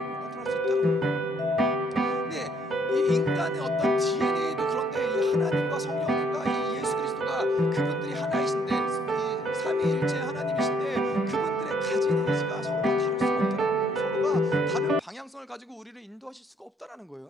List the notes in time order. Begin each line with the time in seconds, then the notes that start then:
0.45 B4 C5
0.64 G4
0.83 E3 B4
1.02 D3 B4
1.39 E5
1.58 B3 G4
1.96 B3 G4 B4
2.70 B4 C5
2.89 G4
3.08 E3 B4
3.26 D3 B4
3.64 E5
3.83 B3 G4
4.21 B3 G4 B4
4.58 A4
4.95 B4 C5
5.14 G4
5.33 E3 B4
5.52 D3 B4
5.90 E5
6.08 B3 G4
6.45 B3 G4 B4
6.83 A4
7.20 B4 C5
7.39 G4
7.58 E3 B4
7.77 D3 B4
8.15 E5
8.33 B3 G4
8.70 B3 G4 B4
9.08 A4
9.45 B4 C5
9.64 G4
9.83 E3 B4
10.02 D3 B4
10.40 E5
10.58 B3 G4
10.96 B3 G4 B4
11.15 G3
11.33 A4
11.71 B4 C5
11.91 G4
12.09 E3 B4
12.27 D3 B4
12.65 E5
12.83 B3 G4
13.20 B3 G4 B4
13.40 G3
13.58 A4
13.95 B4 C5
14.15 G4
14.34 E3 B4
14.52 D3 B4
14.71 G4
14.89 D4 E5